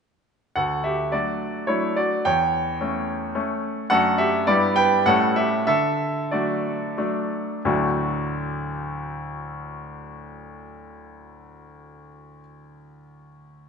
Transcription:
0.56 1.11 D2 soft
0.56 0.83 A4 soft
0.56 0.84 F#5 medium
0.84 1.11 G4 soft
0.84 1.12 E5 medium
1.12 1.64 F#3 soft
1.12 1.65 A3 soft
1.12 1.65 D4 soft
1.12 1.65 F#4 soft
1.12 1.68 D5 medium
1.67 2.21 F#3 soft
1.67 2.21 A3 soft
1.67 2.22 D4 soft
1.67 1.95 E4 medium
1.67 1.96 C#5 medium
1.96 2.24 F#4 soft
1.96 2.25 D5 medium
2.25 2.79 E2 medium
2.25 3.60 C#5 medium
2.25 3.63 G5 medium
2.81 3.32 A3 soft
2.81 3.32 C#4 medium
3.35 3.86 A3 medium
3.35 3.86 C#4 medium
3.90 4.45 F#2 medium
3.90 4.43 A3 soft
3.90 4.43 D4 soft
3.90 4.17 A4 medium
3.90 4.18 F#5 loud
4.18 4.45 G4 medium
4.18 4.47 E5 medium
4.47 5.04 G2 medium
4.47 5.02 G3 medium
4.47 5.02 B3 soft
4.47 5.03 E4 soft
4.47 4.75 G4 medium
4.47 4.76 D5 medium
4.76 5.04 B4 medium
4.76 5.06 G5 medium
5.06 5.66 A2 medium
5.06 5.64 G3 medium
5.06 5.64 A3 soft
5.06 5.65 C#4 soft
5.06 5.35 A4 medium
5.06 5.36 F#5 medium
5.36 5.66 G4 medium
5.36 5.65 E5 medium
5.67 6.30 D3 medium
5.67 6.28 A4 medium
5.67 6.31 E5 medium
6.31 6.93 F#3 soft
6.31 6.93 A3 soft
6.31 6.94 D4 soft
6.31 7.27 F#4 soft
6.31 7.31 D5 medium
6.97 7.61 F#3 soft
6.97 7.61 A3 soft
6.97 7.61 D4 medium
7.65 12.38 D2 medium
7.65 12.38 A2 medium
7.65 12.39 F#3 medium
7.65 12.39 A3 medium
7.65 12.39 D4 soft
7.65 12.39 F#4 medium

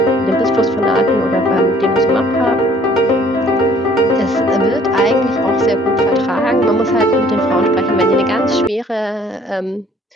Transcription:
0.00 0.07 C4 medium
0.00 0.32 E4 medium
0.00 0.44 G4 medium
0.00 0.57 A#4 loud
0.07 0.19 C4 medium
0.32 0.39 E4 medium
0.44 0.56 G4 medium
0.57 0.69 A#4 medium
0.83 0.90 G4 medium
0.95 1.07 A#4 loud
1.08 1.19 C4 medium
1.33 1.40 E4 medium
1.45 1.57 G4 medium
1.58 1.70 A#4 medium
1.83 1.90 G4 medium
1.96 2.08 A#4 loud
2.09 2.21 C4 medium
2.34 2.41 E4 medium
2.47 2.58 G4 medium
2.59 2.71 A#4 medium
2.84 2.91 G4 medium
2.96 3.08 A#4 loud
3.09 3.21 C4 medium
3.34 3.41 E4 medium
3.47 3.59 G4 medium
3.59 3.71 A#4 medium
3.85 3.92 G4 medium
3.97 4.09 A#4 loud
4.10 4.22 C4 medium
4.35 4.42 E4 medium
4.47 4.60 G4 medium
4.60 4.72 A#4 medium
4.85 4.92 G4 medium
4.98 5.10 A#4 loud
5.11 5.23 C4 medium
5.36 5.43 E4 medium
5.48 5.60 G4 medium
5.61 5.73 A#4 medium
5.86 5.93 G4 medium
5.99 6.11 A#4 loud
6.12 6.24 C4 medium
6.37 6.44 D4 medium
6.49 6.61 F4 medium
6.62 6.74 A4 medium
6.87 6.94 F4 medium
7.00 7.12 A4 loud
7.13 7.24 C4 medium
7.38 7.45 D4 medium
7.50 7.62 F4 medium
7.63 7.75 A4 medium
7.88 7.95 F4 medium
8.00 8.12 A4 loud
8.13 8.25 C4 medium
8.38 8.46 D4 medium
8.51 8.63 F4 medium
8.64 8.67 A4 medium

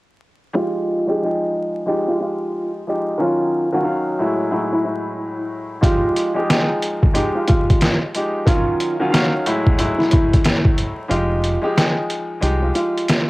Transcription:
0.53 1.03 F3 medium
0.53 1.03 G#3 medium
0.53 1.04 D#4 medium
0.53 1.05 F4 loud
0.53 1.04 G4 loud
1.07 1.21 F3 medium
1.07 1.21 G#3 medium
1.07 1.22 D#4 medium
1.07 1.26 G4 loud
1.07 1.84 G#4 medium
1.22 1.84 F3 medium
1.22 1.84 G#3 medium
1.22 1.84 D#4 medium
1.22 1.85 G5 loud
1.86 2.80 F3 medium
1.86 2.80 G#3 medium
1.86 2.80 D#4 medium
1.86 2.06 D#4 medium
1.86 2.81 G4 loud
2.08 2.19 F4 medium
2.21 2.71 F4 medium
2.87 3.18 F3 medium
2.87 3.18 G#3 medium
2.87 3.18 D#4 medium
2.87 3.19 G4 medium
3.18 3.67 D#3 medium
3.18 3.67 F#3 medium
3.18 3.68 C#4 medium
3.18 3.68 F4 medium
3.18 3.71 F4 loud
3.72 3.81 D#3 loud
3.72 3.82 F#3 medium
3.72 3.82 C#4 medium
3.72 3.90 F4 loud
3.72 4.48 F#4 medium
3.82 4.17 D#3 medium
3.82 4.17 F#3 medium
3.82 4.17 C#4 medium
3.82 4.18 F5 loud
4.19 4.49 A2 loud
4.19 4.50 F#3 medium
4.19 4.50 G#3 medium
4.19 4.50 E4 loud
4.51 5.75 A2 medium
4.51 5.75 F#3 medium
4.51 5.76 G#3 medium
4.51 4.70 D#4 medium
4.51 5.76 E4 loud
4.73 4.83 E4 medium
4.85 5.35 E4 medium
5.81 6.31 F3 medium
5.81 6.31 G#3 medium
5.81 6.31 D#4 medium
5.81 6.33 F4 loud
5.81 6.32 G4 loud
5.81 kick loud
5.81 closed hi-hat medium
6.16 closed hi-hat medium
6.34 6.48 F3 medium
6.34 6.49 G#3 medium
6.34 6.50 D#4 medium
6.34 6.53 G4 loud
6.39 7.12 G#4 medium
6.50 7.11 F3 medium
6.50 7.12 G#3 medium
6.50 7.12 D#4 medium
6.50 7.12 G5 loud
6.50 snare loud
6.50 closed hi-hat medium
6.82 closed hi-hat medium
7.03 kick medium
7.13 8.07 F3 medium
7.13 8.07 G#3 medium
7.13 8.08 D#4 medium
7.13 7.34 D#4 medium
7.13 8.08 G4 loud
7.13 closed hi-hat medium
7.35 7.46 F4 medium
7.48 7.98 F4 medium
7.48 kick medium
7.48 closed hi-hat medium
7.70 kick medium
7.70 closed hi-hat medium
7.81 snare loud
7.81 closed hi-hat medium
8.14 8.45 F3 medium
8.14 8.45 G#3 medium
8.14 8.46 D#4 medium
8.14 8.46 G4 medium
8.14 closed hi-hat medium
8.45 8.95 D#3 medium
8.45 8.95 F#3 medium
8.45 8.95 C#4 medium
8.45 8.97 F4 loud
8.45 8.96 F4 medium
8.45 kick loud
8.45 closed hi-hat medium
8.80 closed hi-hat medium
9.00 9.08 D#3 loud
9.00 9.09 F#3 medium
9.00 9.09 C#4 medium
9.00 9.18 F4 loud
9.00 9.74 F#4 medium
9.10 9.44 D#3 medium
9.10 9.44 F#3 medium
9.10 9.45 C#4 medium
9.10 9.45 F5 loud
9.14 snare loud
9.14 closed hi-hat medium
9.46 9.77 A2 loud
9.46 9.77 F#3 medium
9.46 9.77 G#3 medium
9.46 9.78 E4 loud
9.46 closed hi-hat medium
9.67 kick medium
9.78 11.02 A2 medium
9.78 11.03 F#3 medium
9.78 11.03 G#3 medium
9.78 9.97 D#4 medium
9.78 11.03 E4 loud
9.78 closed hi-hat medium
9.98 10.10 E4 medium
9.98 snare soft
10.11 10.62 E4 medium
10.11 kick medium
10.11 closed hi-hat medium
10.33 kick medium
10.33 closed hi-hat medium
10.45 snare loud
10.45 closed hi-hat loud
10.65 kick medium
10.78 closed hi-hat medium
11.08 11.56 F1 loud
11.08 11.58 F3 medium
11.08 11.58 G#3 medium
11.08 11.59 D#4 medium
11.08 11.60 F4 loud
11.08 11.59 G4 loud
11.08 closed hi-hat medium
11.44 closed hi-hat medium
11.62 11.76 F3 medium
11.62 11.77 G#3 medium
11.62 11.77 D#4 medium
11.62 11.81 G4 loud
11.62 12.39 G#4 medium
11.77 12.39 F3 medium
11.77 12.39 G#3 medium
11.77 12.39 D#4 medium
11.77 12.40 G5 medium
11.77 snare loud
11.77 closed hi-hat medium
12.10 closed hi-hat medium
12.41 12.70 C2 medium
12.41 13.29 F3 medium
12.41 13.29 G#3 medium
12.41 13.29 D#4 medium
12.41 12.61 D#4 medium
12.41 13.29 G4 loud
12.41 closed hi-hat medium
12.62 12.74 F4 medium
12.75 13.26 F4 medium
12.75 closed hi-hat medium
12.98 closed hi-hat medium
13.08 snare loud
13.08 closed hi-hat loud

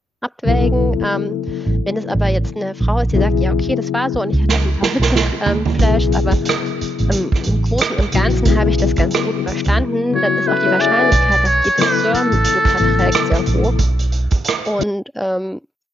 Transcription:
0.45 0.93 B1 medium
0.45 3.08 C#3 medium
0.45 3.09 F#3 medium
0.45 3.10 B3 medium
0.49 3.10 E4 medium
0.49 3.11 A4 medium
1.00 muted fingered electric bass stroke soft
1.47 muted fingered electric bass stroke soft
1.66 1.78 A1 medium
2.15 2.43 A1 medium
2.80 3.09 A#1 medium
3.11 3.59 B1 medium
3.11 5.75 C#3 medium
3.11 5.75 F#3 medium
3.11 5.76 B3 medium
3.16 5.77 E4 medium
3.16 5.78 G#4 medium
3.67 muted fingered electric bass stroke soft
4.14 muted fingered electric bass stroke soft
4.33 4.74 C#2 medium
4.49 snare soft
4.81 muted fingered electric bass stroke soft
4.81 snare medium
4.99 5.28 B1 medium
4.99 snare soft
5.16 snare medium
5.46 floor tom medium
5.65 floor tom medium
5.78 6.26 B1 medium
5.78 8.08 C#3 medium
5.78 8.09 F#3 medium
5.78 8.09 B3 medium
5.78 kick medium
5.78 closed hi-hat medium
5.83 8.10 E4 medium
5.83 8.11 G#4 medium
6.12 closed hi-hat medium
6.31 muted fingered electric bass stroke soft
6.31 kick medium
6.31 closed hi-hat soft
6.45 closed hi-hat medium
6.49 cross-stick medium
6.66 closed hi-hat soft
6.81 muted fingered electric bass stroke soft
6.81 closed hi-hat medium
6.98 7.12 A1 medium
6.98 closed hi-hat soft
7.11 closed hi-hat medium
7.32 kick medium
7.32 cross-stick soft
7.43 7.76 A1 medium
7.43 closed hi-hat medium
7.66 closed hi-hat soft
7.78 cross-stick loud
7.78 closed hi-hat medium
7.98 kick medium
7.98 cross-stick soft
7.98 closed hi-hat soft
8.12 8.43 A#1 medium
8.12 8.43 C#3 soft
8.12 8.44 F#3 soft
8.12 8.46 B3 soft
8.12 8.47 E4 soft
8.12 closed hi-hat medium
8.16 8.48 F#4 medium
8.30 closed hi-hat soft
8.44 8.92 B1 medium
8.44 10.09 C#3 medium
8.44 10.09 F#3 medium
8.44 10.10 B3 medium
8.44 kick medium
8.44 closed hi-hat medium
8.49 10.11 E4 medium
8.49 10.12 G#4 medium
8.78 closed hi-hat medium
8.96 muted fingered electric bass stroke soft
8.96 kick medium
8.96 closed hi-hat soft
9.11 closed hi-hat medium
9.15 cross-stick loud
9.47 muted fingered electric bass stroke soft
9.47 closed hi-hat medium
9.64 9.78 C#2 medium
9.64 closed hi-hat soft
10.12 11.13 C#3 soft
10.12 11.13 F#3 soft
10.12 11.14 B3 soft
10.12 10.47 E4 soft
10.12 10.48 F#4 soft
10.12 10.49 C#5 medium
10.47 10.65 C#4 soft
10.47 10.65 A4 medium
10.47 10.82 B4 medium
10.47 10.78 E5 medium
10.66 10.79 E4 medium
10.66 10.79 C#5 medium
10.80 10.98 G#4 medium
10.80 11.48 D5 medium
10.80 10.98 E5 medium
10.80 10.98 G#5 medium
10.99 11.31 B4 soft
10.99 11.30 G#5 medium
11.12 11.59 B1 medium
11.12 kick medium
11.12 closed hi-hat medium
11.31 closed hi-hat soft
11.45 11.82 C#5 medium
11.45 closed hi-hat medium
11.64 muted fingered electric bass stroke soft
11.64 closed hi-hat soft
11.77 12.27 C#3 medium
11.77 12.28 F#3 medium
11.77 12.28 B3 medium
11.77 12.29 E4 soft
11.77 12.29 A4 medium
11.77 12.13 B4 medium
11.77 closed hi-hat medium
11.82 cross-stick medium
11.98 closed hi-hat soft
12.14 13.43 A4 medium
12.14 muted fingered electric bass stroke soft
12.14 closed hi-hat medium
12.32 12.44 A1 medium
12.32 closed hi-hat soft
12.44 closed hi-hat medium
12.65 kick medium
12.65 cross-stick soft
12.65 closed hi-hat soft
12.77 13.09 A1 medium
12.77 13.03 C#3 medium
12.77 13.04 F#3 soft
12.77 13.04 B3 soft
12.77 13.04 E4 soft
12.77 closed hi-hat medium
12.81 13.05 A4 medium
12.99 closed hi-hat soft
13.12 cross-stick loud
13.12 closed hi-hat medium
13.32 kick medium
13.32 cross-stick soft
13.32 closed hi-hat soft
13.46 13.76 A#1 medium
13.46 closed hi-hat medium
13.64 closed hi-hat soft
13.79 14.26 B1 medium
13.79 kick medium
13.79 closed hi-hat medium
13.99 closed hi-hat soft
14.12 closed hi-hat medium
14.31 muted fingered electric bass stroke soft
14.31 kick medium
14.31 closed hi-hat soft
14.44 closed hi-hat medium
14.48 cross-stick medium
14.65 closed hi-hat soft
14.79 14.84 C#3 medium
14.79 14.84 F#3 medium
14.79 14.84 B3 medium

